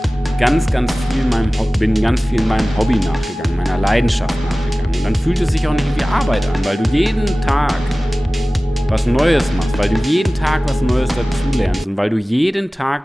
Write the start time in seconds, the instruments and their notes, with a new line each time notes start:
Already playing: analog synth pad A3 G#4 F#5
0.04 sub bass F#1, kick, cross-stick, closed hi-hat
0.26 cross-stick, closed hi-hat
0.47 closed hi-hat
0.68 kick, closed hi-hat
0.89 sub bass F#1, snare, clap, closed hi-hat
1.11 snare, closed hi-hat
1.32 closed hi-hat
1.44 kick
1.53 open hi-hat
1.74 sub bass F#1, analog synth pad G#5, kick, closed hi-hat
1.96 closed hi-hat
2.08 kick
2.17 closed hi-hat
2.38 snare, closed hi-hat
2.59 sub bass F#1, snare, clap, closed hi-hat
2.81 closed hi-hat
2.93 cross-stick
3.02 closed hi-hat
3.15 cross-stick
3.23 open hi-hat
3.44 sub bass F#1, kick, cross-stick, closed hi-hat
3.66 cross-stick, closed hi-hat
3.87 closed hi-hat
4.08 kick, closed hi-hat
4.30 sub bass F#1, snare, clap, closed hi-hat
4.51 snare, closed hi-hat
4.72 closed hi-hat
4.85 kick
4.94 open hi-hat
5.15 sub bass F#1, analog synth pad F#5, kick, closed hi-hat
5.36 closed hi-hat
5.48 kick
5.57 closed hi-hat
5.78 snare, closed hi-hat
6.00 sub bass F#1, snare, clap, closed hi-hat
6.21 closed hi-hat
6.34 cross-stick
6.42 closed hi-hat
6.55 cross-stick
6.63 open hi-hat
6.85 sub bass F#1, kick, cross-stick, closed hi-hat
7.06 cross-stick, closed hi-hat
7.27 closed hi-hat
7.49 kick, closed hi-hat
7.70 sub bass F#1, snare, clap, closed hi-hat
7.91 snare, closed hi-hat
8.13 closed hi-hat
8.25 kick
8.34 open hi-hat
8.55 sub bass F#1, analog synth pad G#5, kick, closed hi-hat
8.76 closed hi-hat
8.89 kick
8.98 closed hi-hat
9.19 snare, closed hi-hat
9.40 sub bass F#1, snare, clap, closed hi-hat
9.62 closed hi-hat
9.74 cross-stick
9.83 closed hi-hat
9.95 cross-stick
10.04 open hi-hat
10.25 sub bass F#1, kick, cross-stick, closed hi-hat
10.47 cross-stick, closed hi-hat
10.68 closed hi-hat
10.89 kick, open hi-hat
11.10 sub bass F#1, snare, clap, closed hi-hat
11.32 snare, closed hi-hat
11.53 closed hi-hat
11.66 kick
11.74 open hi-hat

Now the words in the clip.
ganz, ganz viel meinem, bin ganz viel in meinem Hobby nachgegangen, meiner Leidenschaft nachgegangen. Und dann fühlt es sich auch nicht wie Arbeit an, weil du jeden Tag was Neues machst, weil du jeden Tag was Neues dazulernst und weil du jeden Tag